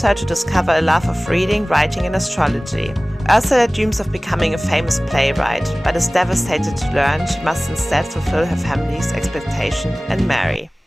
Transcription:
Already playing: tonewheel organ F3 A#3 G#4
0.06 grand piano A#4, kick, closed hi-hat
0.21 fingered electric bass F#1, muted conga
0.30 grand piano A#4, closed hi-hat
0.44 fingered electric bass F#1, closed hi-hat
0.55 fingered electric bass F#2, grand piano F#5, kick, snare, clap
0.68 high conga, low conga
0.79 fingered electric bass F2, open hi-hat
0.92 fingered electric bass A1, closed hi-hat, low conga
1.02 fingered electric bass A#1, tonewheel organ C#3 G#4, grand piano F5, kick, closed hi-hat, low conga
1.17 muted conga
1.26 fingered electric bass A#1, grand piano C#5, closed hi-hat, high conga
1.41 closed hi-hat
1.51 kick, snare, clap, muted conga
1.65 high conga
1.74 fingered electric bass G#1, grand piano F5, closed hi-hat
1.90 closed hi-hat
1.98 grand piano D#5, kick, closed hi-hat
2.14 fingered electric bass A#1
2.24 closed hi-hat
2.37 fingered electric bass A#1, closed hi-hat
2.46 fingered electric bass A#2, grand piano C#5, kick, snare, clap, muted conga
2.62 high conga, low conga
2.71 fingered electric bass G#1, tonewheel organ C#3 G#3 F#4, grand piano C#5, open hi-hat
2.85 fingered electric bass G1, closed hi-hat, low conga
2.96 fingered electric bass G#1, kick, closed hi-hat, muted conga, low conga
3.10 muted conga
3.19 fingered electric bass G#1, closed hi-hat, high conga
3.33 closed hi-hat
3.44 kick, snare, clap
3.58 closed hi-hat, high conga
3.68 fingered electric bass F#1, closed hi-hat
3.82 closed hi-hat, high conga
3.92 kick, closed hi-hat
4.06 fingered electric bass G#1, closed hi-hat, muted conga
4.16 closed hi-hat
4.30 fingered electric bass G#1, closed hi-hat
4.39 fingered electric bass G#2, grand piano D#5, kick, snare, clap, muted conga
4.55 muted conga, high conga, low conga
4.63 fingered electric bass F#2, open hi-hat
4.77 fingered electric bass A1, closed hi-hat, low conga
4.87 fingered electric bass A#1, string section F3 C#4 A#4, tonewheel organ A#3 G#4, grand piano C#5, kick, closed hi-hat, low conga
5.02 muted conga
5.10 fingered electric bass A#1, grand piano D#5, closed hi-hat, high conga
5.25 closed hi-hat
5.36 kick, snare, clap, muted conga
5.51 high conga
5.60 fingered electric bass G#1, grand piano D#5, closed hi-hat
5.74 snare, closed hi-hat
5.84 grand piano F5, kick, closed hi-hat, muted conga
5.99 fingered electric bass A#1, closed hi-hat
6.09 closed hi-hat
6.22 fingered electric bass A#1, closed hi-hat
6.33 fingered electric bass A#2, kick, snare, clap, muted conga
6.46 closed hi-hat, high conga, low conga
6.57 fingered electric bass G#2, grand piano G#5, open hi-hat
6.71 fingered electric bass F1, closed hi-hat, low conga
6.81 fingered electric bass F#1, tonewheel organ F3, string section A#3 G#4 C#5, grand piano F#5, kick, closed hi-hat, low conga
6.95 muted conga
7.05 fingered electric bass F#1, closed hi-hat, high conga
7.18 grand piano F5, closed hi-hat
7.29 kick, snare, clap, muted conga
7.43 closed hi-hat, muted conga, high conga
7.54 fingered electric bass F1, grand piano C#5, closed hi-hat
7.68 closed hi-hat
7.78 grand piano A#4, kick, closed hi-hat, muted conga
7.92 fingered electric bass F#1, muted conga
8.02 closed hi-hat
8.15 fingered electric bass F#1, closed hi-hat
8.26 fingered electric bass F#2, grand piano F#5, kick, snare, clap
8.39 muted conga, high conga, low conga
8.50 fingered electric bass F2, open hi-hat
8.64 fingered electric bass A1, closed hi-hat, low conga
8.74 fingered electric bass A#1, tonewheel organ C#3, string section C#4 A#4 F5, grand piano F5, kick, closed hi-hat, low conga
8.98 fingered electric bass A#1, grand piano C#5, closed hi-hat, high conga
9.13 closed hi-hat
9.23 kick, snare, clap
9.36 muted conga, high conga
9.46 fingered electric bass G#1, grand piano F5, closed hi-hat
9.62 closed hi-hat
9.71 grand piano D#5, kick, closed hi-hat, muted conga
9.84 fingered electric bass A#1, muted conga
9.95 closed hi-hat
10.08 fingered electric bass A#1, closed hi-hat
10.19 fingered electric bass A#2, kick, snare, clap
10.32 closed hi-hat, high conga, low conga
10.43 fingered electric bass G#1, tonewheel organ G#3 F#4, string section D#4 C#5 F#5, open hi-hat

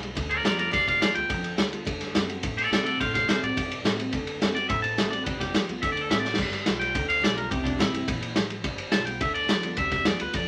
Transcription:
Already playing: upright bass B1
0.00 steel-string acoustic guitar B3 F4, ride
0.15 upright bass D2, steel-string acoustic guitar D3, kick, ride
0.29 clean electric guitar A#4 D5, ride
0.43 upright bass F2, steel-string acoustic guitar G3 B3 F4, clean electric guitar A#4 D5, snare, ride
0.57 steel-string acoustic guitar B3 F4, clean electric guitar A#4 D5, ride
0.71 upright bass D2, steel-string acoustic guitar G3, clean electric guitar D5 F5, kick, ride
0.88 clean electric guitar D5 F5, kick, ride
1.01 upright bass F2, steel-string acoustic guitar G3 B3 F4, clean electric guitar D5 F5, snare, ride
1.15 upright bass D2, steel-string acoustic guitar B3 F4, clean electric guitar G5, ride
1.29 upright bass F2, steel-string acoustic guitar D3, kick, ride
1.44 ride
1.57 upright bass D2, steel-string acoustic guitar G3 B3 F4, snare, ride
1.72 steel-string acoustic guitar B3 F4, ride
1.85 upright bass D2, steel-string acoustic guitar D3, kick, ride
2.01 snare, ride
2.15 upright bass F#2, steel-string acoustic guitar D3 A3 C4 F#4, snare, ride
2.29 steel-string acoustic guitar C4 F#4, ride
2.43 steel-string acoustic guitar A2, upright bass A2, kick, ride
2.57 clean electric guitar A4 D5, ride
2.71 upright bass C3, steel-string acoustic guitar D3 A3 C4 F#4, clean electric guitar A4 D5, snare, ride
2.84 steel-string acoustic guitar C4 F#4, clean electric guitar A4 D5, ride
3.00 upright bass A2, steel-string acoustic guitar D3, clean electric guitar C5 F5, kick, ride
3.14 clean electric guitar C5 F5, kick, snare, ride
3.28 upright bass C3, steel-string acoustic guitar D3 A3 C4 F#4, clean electric guitar C5 F5, snare, ride
3.42 upright bass A2, steel-string acoustic guitar C4 F#4, clean electric guitar D5, ride
3.57 steel-string acoustic guitar A2, upright bass C3, kick, ride
3.71 ride
3.84 upright bass A2, steel-string acoustic guitar D3 A3 C4 F#4, snare, ride
3.99 steel-string acoustic guitar C4 F#4, ride
4.12 upright bass D2, steel-string acoustic guitar D3, kick, ride
4.27 ride
4.41 upright bass F#2, steel-string acoustic guitar D3 A3 C4 F#4, snare, ride
4.55 steel-string acoustic guitar C4 F#4, clean electric guitar D5, ride
4.69 upright bass A2, steel-string acoustic guitar A2, clean electric guitar E5, kick, ride
4.82 clean electric guitar A5, ride
4.97 upright bass A1, steel-string acoustic guitar D3 A3 C4 F#4, snare, ride
5.10 steel-string acoustic guitar F#4, clean electric guitar D5, ride
5.15 steel-string acoustic guitar C4
5.24 upright bass G1, steel-string acoustic guitar G3, clean electric guitar B4, kick, ride
5.40 clean electric guitar G4, kick, snare, ride
5.54 upright bass F2, steel-string acoustic guitar G3 B3 F4, snare, ride
5.68 upright bass C#2, steel-string acoustic guitar B3 F4, ride
5.82 upright bass D2, steel-string acoustic guitar D3, clean electric guitar E5, kick, ride
5.92 clean electric guitar D5
5.97 ride
6.01 clean electric guitar A4
6.10 upright bass A2, steel-string acoustic guitar D3 A3 C4 F#4, clean electric guitar E5, snare, ride
6.20 clean electric guitar D5
6.25 steel-string acoustic guitar C4 F#4, snare
6.34 snare
6.38 upright bass G1, steel-string acoustic guitar G3, kick, crash
6.53 snare, ride
6.66 upright bass B1, steel-string acoustic guitar G3 B3 F4, snare, ride
6.80 clean electric guitar G5, ride
6.95 upright bass D2, steel-string acoustic guitar D3, kick, ride
7.09 clean electric guitar F5, ride
7.21 upright bass B1, steel-string acoustic guitar G3 B3 F4, clean electric guitar D5, snare, ride
7.36 steel-string acoustic guitar B3 F4, clean electric guitar A#4, ride
7.50 upright bass C2, steel-string acoustic guitar C3, clean electric guitar G4, kick, ride
7.64 clean electric guitar D4, kick, ride
7.78 upright bass A#2, steel-string acoustic guitar E3 A#3 C4 E4, clean electric guitar E4, snare, ride
7.93 upright bass G2, steel-string acoustic guitar C4 E4, ride
8.08 upright bass A#2, steel-string acoustic guitar E3, kick, ride
8.22 ride
8.36 upright bass A1, steel-string acoustic guitar F3, snare, ride
8.50 ride
8.64 upright bass G1, steel-string acoustic guitar G3, kick, ride
8.78 ride
8.92 upright bass B1, steel-string acoustic guitar G3 B3 F4, clean electric guitar A5, snare, ride
9.05 steel-string acoustic guitar B3 F4, clean electric guitar G5, ride
9.21 upright bass D2, steel-string acoustic guitar D3, clean electric guitar E5, kick, ride
9.34 clean electric guitar D5, ride
9.48 upright bass F2, steel-string acoustic guitar G3 B3 F4, snare, ride
9.63 steel-string acoustic guitar B3 F4, ride
9.77 upright bass D2, steel-string acoustic guitar G3, clean electric guitar E5, kick, ride
9.91 clean electric guitar E5, kick, snare, ride
10.05 upright bass F2, steel-string acoustic guitar G3 B3 F4, clean electric guitar D5, snare, ride
10.20 upright bass D2, steel-string acoustic guitar B3 F4, clean electric guitar B4, ride
10.33 upright bass F2, steel-string acoustic guitar D3, clean electric guitar D5, kick, ride

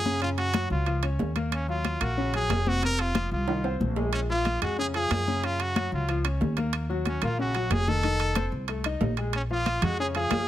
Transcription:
Already playing: upright bass F#2, trumpet G#4
0.05 grand piano C#3 C#4, high conga
0.22 grand piano C#3 C#4, trumpet F4, high conga, high timbale
0.38 trumpet F#4, high conga, high timbale
0.54 grand piano F#3 F#4, high conga, high timbale, low timbale
0.70 upright bass C#2, trumpet F4, high conga
0.86 grand piano F3 F4, high conga, high timbale
1.03 grand piano C#4 C#5, high conga, high timbale
1.19 upright bass D#2, high conga, low timbale
1.36 grand piano A#3 A#4, high conga, high timbale
1.52 trumpet C#4, high conga, high timbale
1.68 grand piano F#3 F4, trumpet F4, high conga
1.85 high conga, high timbale, low timbale
2.01 upright bass A#1, grand piano A#3 A#4, trumpet F#4, high timbale
2.17 grand piano C#3 C#4, high conga
2.34 grand piano F#3 F#4, trumpet G#4, high conga, high timbale
2.49 upright bass F1, high conga, high timbale, low timbale
2.66 grand piano C3 C4, trumpet F#4, high conga
2.83 grand piano C3 C4, trumpet A#4, high conga, high timbale
2.99 trumpet F4, high conga, high timbale
3.15 grand piano F3 F4, high conga, high timbale, low timbale
3.31 upright bass C2, trumpet F4, high conga
3.48 grand piano D#3 D#4, high conga, high timbale
3.64 grand piano C4 C5, high conga, high timbale
3.80 upright bass A#1, high conga
3.96 grand piano G#3 G#4, high conga, low timbale
4.13 trumpet C#4, high conga, high timbale
4.29 grand piano F3 F4, trumpet F4, high conga
4.45 high conga, high timbale, low timbale
4.61 upright bass F2, grand piano G#3 G#4, trumpet F#4, high timbale
4.79 grand piano C#3 C#4, trumpet G#4, high conga
4.94 grand piano F3 F4, trumpet G#4, high conga, high timbale
5.10 upright bass F#2, high conga, high timbale, low timbale
5.28 grand piano C#3 C#4, high conga
5.43 grand piano C#3 C#4, trumpet F4, high conga, high timbale
5.60 trumpet F#4, high conga, high timbale
5.76 grand piano F#3 F#4, high conga, high timbale, low timbale
5.92 upright bass C#2, trumpet F4, high conga
6.09 grand piano F3 F4, high conga, high timbale
6.25 grand piano C#4 C#5, high conga, high timbale
6.41 upright bass D#2, high conga, low timbale
6.57 grand piano A#3 A#4, high conga, high timbale
6.73 high conga, high timbale
6.89 grand piano F#3 F#4, high conga
7.05 trumpet C#4, high conga, high timbale, low timbale
7.22 upright bass A#1, grand piano A#3 A#4, trumpet F4, high timbale
7.39 grand piano C#3 C#4, trumpet F#4, high conga
7.55 grand piano F#3 F#4, high conga, high timbale
7.70 upright bass F1, trumpet G#4, high conga, high timbale, low timbale
7.88 grand piano D#3 D#4, trumpet A4, high conga
8.03 grand piano D#3 D#4, high conga, high timbale
8.20 high conga, high timbale
8.35 grand piano C4 C5, high conga, high timbale, low timbale
8.52 upright bass C2, high conga
8.68 grand piano A3 A4, high conga, high timbale
8.84 grand piano D#4 D#5, high conga, high timbale
9.01 upright bass A#1, high conga, low timbale
9.17 grand piano G#3 G#4, high timbale
9.33 trumpet C#4, high conga, high timbale
9.50 grand piano F3 F4 F5, trumpet F4, high conga
9.66 high conga, high timbale, low timbale
9.82 upright bass F2, grand piano G#3 G#4 G#5, trumpet F#4, low conga, high timbale
9.99 grand piano C#3 C#4 C#5, trumpet G#4, high conga
10.15 grand piano F3 F4 F5, trumpet G#4, high conga, high timbale
10.31 upright bass F#2, high conga, high timbale, low timbale

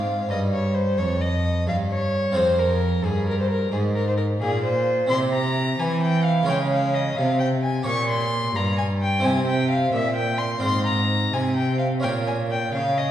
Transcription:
Already playing: harpsichord G#2 G#3 C4 F4 G#4, cello G#2, violin F5
0.29 harpsichord G2, cello G2, violin D#5
0.53 violin C#5
0.74 violin C5
0.98 harpsichord F2, cello F2, violin C#5
1.21 violin D#5
1.67 cello G2, harpsichord G2, violin F5
1.92 violin C#5
2.32 cello F2, harpsichord F2 C4 F4 G#4
2.36 violin C5
2.59 violin A#4
3.03 cello G2, harpsichord G2, violin G#4
3.29 violin A#4
3.40 violin C5
3.50 violin A#4
3.72 cello G#2, harpsichord G#2, violin G#4
3.95 violin A#4
4.08 violin C5
4.17 violin A#4
4.40 cello A#2, harpsichord A#2, violin G#4
4.63 violin C5
5.07 harpsichord C4 E4 G4, violin C6
5.11 cello C3, harpsichord C3
5.34 violin A#5
5.80 cello E3, harpsichord E3, violin G#5
6.03 violin G5
6.24 violin F5
6.43 harpsichord G#3 F4 C#5
6.48 harpsichord C#3, cello C#3, violin G5
6.71 violin F5
6.94 violin D#5
7.17 cello C3, harpsichord C3, violin F5
7.40 violin G5
7.62 violin G#5
7.83 harpsichord A#2 G4 C#5, violin C#6
7.87 cello A#2
8.09 violin C6
8.55 harpsichord G2, cello G2, violin A#5
8.78 violin G#5
9.02 violin G5
9.19 harpsichord C3 C4 E4 C5
9.25 cello C3, violin G#5
9.47 violin G5
9.70 violin F5
9.93 harpsichord A#2, cello A#2, violin E5
10.16 violin G5
10.38 violin C6
10.58 harpsichord C4 F4 C5, violin C6
10.63 harpsichord G#2, cello G#2
10.86 violin A#5
11.33 cello C3, harpsichord C3, violin G#5
11.56 violin G5
11.79 violin F5
12.00 harpsichord C#4 F4 A#4, violin G5
12.04 harpsichord A#2, cello A#2
12.27 violin G#5
12.51 violin G5
12.74 cello C#3, harpsichord C#3, violin F5
12.98 violin D#5

